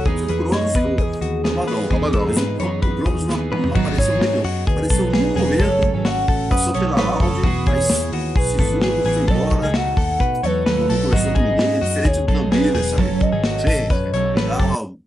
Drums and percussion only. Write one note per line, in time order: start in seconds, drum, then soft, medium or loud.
0.05 kick loud
0.05 closed hi-hat medium
0.28 closed hi-hat medium
0.52 snare medium
0.52 closed hi-hat medium
0.75 kick medium
0.75 closed hi-hat medium
0.98 kick medium
0.98 closed hi-hat medium
1.22 closed hi-hat medium
1.45 snare medium
1.45 closed hi-hat medium
1.68 open hi-hat medium
1.91 kick medium
1.91 closed hi-hat medium
2.13 kick medium
2.13 closed hi-hat medium
2.37 snare medium
2.37 closed hi-hat medium
2.60 closed hi-hat medium
2.82 kick medium
2.82 closed hi-hat medium
3.06 kick medium
3.06 closed hi-hat medium
3.29 snare soft
3.53 mid tom medium
3.64 floor tom medium
3.75 kick medium
3.75 crash medium
3.98 kick medium
3.98 hi-hat pedal medium
3.98 open hi-hat medium
4.21 snare loud
4.21 hi-hat pedal medium
4.21 open hi-hat medium
4.44 hi-hat pedal medium
4.44 open hi-hat medium
4.67 kick loud
4.67 hi-hat pedal medium
4.67 open hi-hat medium
4.90 kick medium
4.90 hi-hat pedal medium
4.90 open hi-hat medium
5.13 snare loud
5.13 hi-hat pedal medium
5.13 open hi-hat medium
5.37 hi-hat pedal medium
5.37 open hi-hat medium
5.60 kick loud
5.60 hi-hat pedal medium
5.60 open hi-hat medium
5.82 kick medium
5.82 hi-hat pedal medium
5.82 open hi-hat medium
6.05 snare medium
6.05 hi-hat pedal medium
6.05 open hi-hat loud
6.28 kick medium
6.28 hi-hat pedal medium
6.28 open hi-hat medium
6.51 kick medium
6.51 hi-hat pedal medium
6.51 open hi-hat medium
6.74 hi-hat pedal medium
6.74 open hi-hat medium
6.97 snare loud
6.97 hi-hat pedal medium
6.97 open hi-hat medium
7.20 kick medium
7.20 hi-hat pedal medium
7.20 open hi-hat medium
7.43 kick loud
7.43 hi-hat pedal medium
7.43 open hi-hat medium
7.66 kick medium
7.66 hi-hat pedal medium
7.66 open hi-hat medium
7.90 snare medium
7.90 hi-hat pedal medium
7.90 open hi-hat medium
8.13 hi-hat pedal medium
8.13 open hi-hat medium
8.36 kick loud
8.36 hi-hat pedal medium
8.36 open hi-hat medium
8.59 kick medium
8.59 hi-hat pedal medium
8.59 open hi-hat medium
8.81 snare loud
8.81 hi-hat pedal medium
8.81 open hi-hat medium
9.05 hi-hat pedal medium
9.05 open hi-hat medium
9.28 kick loud
9.28 hi-hat pedal medium
9.28 open hi-hat medium
9.50 kick medium
9.50 hi-hat pedal medium
9.50 open hi-hat medium
9.74 snare loud
9.74 hi-hat pedal medium
9.74 open hi-hat medium
9.97 kick medium
9.97 hi-hat pedal medium
9.97 open hi-hat medium
10.20 kick medium
10.20 hi-hat pedal medium
10.20 open hi-hat medium
10.44 hi-hat pedal medium
10.44 open hi-hat medium
10.66 snare loud
10.66 hi-hat pedal medium
10.66 open hi-hat medium
10.90 hi-hat pedal medium
10.90 open hi-hat medium
11.13 kick loud
11.13 hi-hat pedal medium
11.13 open hi-hat medium
11.35 kick medium
11.35 hi-hat pedal medium
11.35 open hi-hat medium
11.59 snare loud
11.59 hi-hat pedal medium
11.59 open hi-hat medium
11.82 hi-hat pedal medium
11.82 open hi-hat medium
12.05 kick loud
12.05 hi-hat pedal medium
12.05 open hi-hat medium
12.28 kick loud
12.28 hi-hat pedal medium
12.28 open hi-hat medium
12.52 snare loud
12.52 hi-hat pedal medium
12.52 open hi-hat medium
12.75 hi-hat pedal medium
12.75 open hi-hat medium
12.98 kick loud
12.98 hi-hat pedal medium
12.98 open hi-hat medium
13.20 kick medium
13.20 hi-hat pedal medium
13.20 open hi-hat medium
13.44 snare loud
13.44 hi-hat pedal medium
13.44 open hi-hat medium
13.67 kick loud
13.67 hi-hat pedal medium
13.67 open hi-hat medium
13.90 kick loud
13.90 hi-hat pedal medium
13.90 open hi-hat medium
14.14 hi-hat pedal medium
14.14 open hi-hat medium
14.37 snare loud
14.37 hi-hat pedal medium
14.37 open hi-hat medium
14.60 kick medium
14.60 hi-hat pedal medium
14.60 open hi-hat medium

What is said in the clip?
Tinha o Cronos e o, e o Abadon. O Abadon. Mas o, o Cronos não, não apareceu muito, não. Apareceu num momento, passou pela lounge, mas sisudo, foi embora, não, não conversou com ninguém, diferente do Dambilha, sabe? Sim, sim. Legal,